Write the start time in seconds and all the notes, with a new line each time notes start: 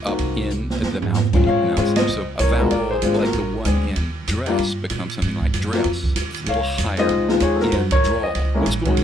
Already playing: C#2
0.06 A#3 C4 D#4 F#4, ride
0.19 C2, kick, ride
0.50 hi-hat pedal
0.70 snare
0.82 F2, snare
1.02 floor tom
1.14 snare, hi-hat pedal
1.33 A#2 G#3 C4 C#4 F4, kick, crash
1.46 A#2 C#5 F5
1.77 G#2 G#3 C4 C#4 F4, kick, hi-hat pedal, ride
1.96 C5 D#5, snare, ride
2.08 C#2
2.39 C2 C#5, kick, hi-hat pedal, ride
2.43 A#4
2.59 G#3 C4 D4 F4 F#4 A#4
2.71 A#1 A#4 D5, kick, ride
2.91 G#4 C5
3.02 G#1 G#3 C4 D4 F4, kick, hi-hat pedal, ride
3.13 snare
3.22 F#4 A#4, snare
3.33 A#1, kick, ride
3.65 D2 G#3 C4 D4 G#4, kick, hi-hat pedal, ride
3.96 D#2, kick, ride
4.28 F2, kick, hi-hat pedal, ride
4.46 G3 A#3 D4 F4, ride
4.58 G2, kick, ride
4.90 A#2, kick, hi-hat pedal, ride
5.10 ride
5.22 G#2, kick, ride
5.41 kick
5.53 F#2, kick, hi-hat pedal, ride
5.72 F#3 A#3 C4 F4, snare, ride
5.84 F2, kick, ride
6.04 kick
6.16 D#2, kick, hi-hat pedal, ride
6.34 ride
6.46 C#2 F5, kick, ride
6.50 C#5
6.78 F2, kick, hi-hat pedal, ride
6.97 G#3 C4 D#4 F4 D#5, snare, ride
7.01 C5
7.09 C#2, kick, ride
7.28 G#3 C4 D#4 F4, snare
7.40 D#2 C#5, kick, hi-hat pedal, ride
7.44 G#4
7.56 A4, snare
7.62 F#4 A#4
7.72 F#2 C5, kick, ride
7.77 F#4
7.91 C#5, kick, ride
7.95 A#4
8.04 E2, hi-hat pedal
8.23 C5 D#5
8.35 C#2, kick, ride
8.54 G#3 A#3 C#4 E4
8.66 A#1, kick, hi-hat pedal, ride
8.85 F#3 G#3 C#4 F#4, kick, ride
8.97 B1, kick, ride